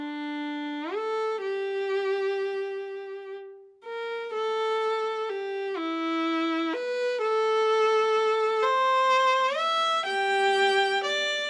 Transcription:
Already playing: D4
0.95 A4
1.42 G4
3.85 A#4
4.34 A4
5.29 G4
5.77 E4
6.73 B4
7.21 A4
8.63 C5
9.57 E5
10.05 G4 G5
11.04 D5

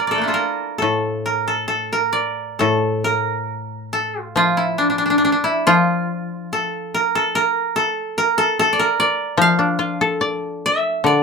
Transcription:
Already playing: A#4
0.07 A4 D5
0.12 A3 D5
0.18 A#3 D4
0.24 E4
0.28 F4 A4
0.34 A#4
0.78 A2 A4
1.26 A#4
1.48 A4
1.68 A4
1.93 A#4
2.13 D5
2.59 A2 A4
3.04 A#4
3.93 A4
4.22 F4
4.36 F3 F4
4.57 E4
4.78 D4
4.90 D4
4.98 D4
5.06 D4
5.10 D4
5.18 D4
5.25 D4
5.32 D4
5.44 E4
5.67 F3 F4
6.53 A4
6.94 A#4
7.15 A4
7.35 A#4
7.76 A4
8.18 A#4
8.38 A4
8.59 A4
8.73 D5
8.79 A#4
9.00 D5
9.37 F3
9.41 F5
9.59 D4
9.79 F4
10.01 A4
10.21 D5
10.66 E5
11.04 D3 D5

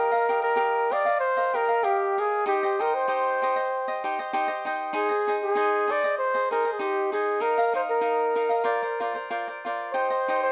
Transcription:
Already playing: A#4 D#5 F5
0.11 A#4 D#5 F5
0.29 G4 A#4 D#5 F5
0.43 A#4
0.56 G4 A#4 D#5 F5
0.90 G4 A#4 D5 D#5 F5
1.05 A#4 D#5 F5
1.20 C5
1.37 A#4 D#5 F5
1.53 G4 A#4 D#5 F5
1.68 A#4 D#5 F5
1.83 G4 A#4 D#5 F5
2.18 G#4 A#4 D#5 F5
2.46 D#4 G4 C5 D#5
2.63 G4 C5 D#5
2.79 D#4 G4 A#4 C5 D#5
2.95 C5
3.08 D#4 G4 C5 D#5
3.42 D#4 G4 C5 D#5
3.56 G4 C5 D#5
3.88 G4 C5 D#5
4.04 D#4 G4 C5 D#5
4.19 G4 C5 D#5
4.33 D#4 G4 C5 D#5
4.48 G4 C5 D#5
4.65 D#4 G4 C5 D#5
4.93 D#4 G#4 C5 D#5
5.09 G#4 C5 D#5
5.27 D#4 G#4 C5 D#5
5.44 G#4
5.55 D#4 G#4 C5 D#5
5.88 D#4 G#4 C5 D5 D#5
6.04 G#4 C5 D#5
6.19 C5
6.34 G#4 C5 D#5
6.51 D#4 G#4 A#4 C5 D#5
6.65 G#4 C5 D#5
6.73 G#4
6.79 D#4 G4 C5 D#5
7.12 D#4 G#4 C5 D#5
7.40 D#4 A#4 D#5 F5
7.58 A#4 D#5 F5
7.73 D#4 A#4 C5 D#5 F5
7.90 A#4
8.01 D#4 A#4 D#5 F5
8.35 D#4 A#4 D#5 F5
8.49 A#4 D#5 F5
8.64 F4 A#4 C5 D5
8.83 A#4 C5 D5
9.00 F4 A#4 C5 D5
9.14 A#4 C5 D5
9.30 F4 A#4 C5 D5
9.48 A#4 C5 D5
9.65 F4 A#4 C5 D5
9.93 D#4 G4 C5 D#5
10.10 G4 C5 D#5
10.28 D#4 G4 C5 D#5
10.43 C5

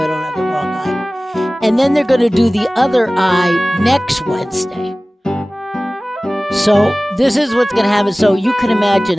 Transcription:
Already playing: B4
0.35 F#3 B3 D4 F#4
0.61 F#3 B3 D4 F#4
0.84 B2 F#3 B3 D4 F#4 G4
1.12 F#4
1.34 F#3 B3 D4 E4 F#4
1.60 F#3 B3 D4 F#4
1.82 F#3 B3 D4 F#4
2.09 F#3 B3 D4 F#4
2.32 F#2 C#3 F#3 A#3 C#4 F#4
2.57 F#4
2.81 F#3 A#3 C#4 F#4
3.06 F#3 A#3 C#4 F#4 A#4
3.29 F#3 A#3 C#4 F#4 C#5
3.54 F#3 A#3 C#4 F#4
3.76 F#2 C#3 F#3 A#3 C#4 F#4 C#5
3.91 B4
4.25 F#3 A#3 C#4 F#4 A#4
4.45 G4
4.51 F#3 A#3 C#4 F#4
4.74 F#3 A#3 C#4 F#4
5.25 G2 D3 G3 B3 D4 G4
5.51 G4
5.74 G3 B3 D4 G4
6.01 B4
6.17 E5
6.23 G3 B3 D4 G4 D5
6.50 G3 B3 D4 G4
6.74 G2 D3 G3 B3 D4 G4 D5
7.23 G3 B3 D4 G4
7.48 C#5
7.70 G3 B3 D4 G4 B4
7.96 G3 B3 D4 G4
8.19 B2 F#3 A3 D4 F#4
8.45 B4
8.66 F#3 A3 D4 F#4 B4
8.92 F#3 A3 D4 F#4

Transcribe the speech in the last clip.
I don't have the wrong eye. And then they're going to do the other eye next Wednesday. So this is what's going to happen. So you can imagine